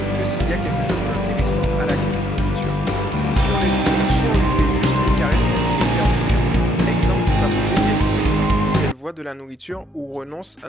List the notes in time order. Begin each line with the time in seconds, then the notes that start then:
Already playing: G1 G2 D3 F3 G3 B3 D4 G4 D5 F5 B5 D6
0.03 tambourine
0.15 ride, tambourine
0.28 tambourine
0.39 G1 F5, kick, ride, tambourine
0.53 tambourine
0.64 B1 D3 G3, ride, tambourine
0.89 G1 G2 D3 G3 D5, snare, ride, tambourine
1.03 snare
1.14 G1 D3 G3, ride, tambourine
1.28 tambourine
1.38 G1 G2 D3 G3 B4, kick, ride, tambourine
1.53 tambourine
1.62 G1 D3 G3, kick, ride, tambourine
1.87 G1 G2 D3 G3, snare, ride, tambourine
2.02 tambourine
2.13 G1, ride, tambourine
2.27 tambourine
2.38 G1 B4, kick, ride, tambourine
2.51 tambourine
2.62 G1 D3 G3, ride, tambourine
2.76 tambourine
2.87 G1 G2 D3 G3, snare, ride, tambourine
2.99 tambourine
3.11 D2 D3 G3, ride, tambourine
3.24 tambourine
3.35 C2 C3 G3 C4 D#4 G4 C5 G5 A#5, kick, crash
3.39 G4
3.61 C2, ride
3.83 C3 G3 C4, snare, ride
3.87 C2
4.08 C2 G3 C4, kick, ride
4.32 C2 C3 G3 C4 C6, kick, ride
4.58 C2, kick, ride
4.81 C2 C3 G3 C4, snare, ride
5.07 C2, kick, ride
5.30 A#1 A#2 D3 F3 A#3 F4 A#4 G#5 A#5, kick, ride
5.34 A#3 D4 G#4
5.56 A#1, ride
5.78 A#1 A#2 F3 A#3 G#5, snare, ride
6.05 A#1 F3 A#3, kick, ride
6.29 A#1 A#2 F3 A#3, kick, ride
6.54 A#1, kick, ride
6.78 A#1 A#2 F3 A#3, snare, ride
7.03 A#1, kick, ride
7.27 G#1 G#2 D#3 G#3 C4 D#4 G#4 C5 G5, kick, crash
7.31 D#4 G#4
7.51 G#1, ride
7.75 G#1 G#2 D#3 G#3, snare, ride
7.99 G#1 D#3 G#3 C6, kick, ride
8.23 G#1 G#2 D#3 G#3, kick, ride
8.50 G#1, kick, ride
8.74 G#1 G#2 D#3 G#3, snare, ride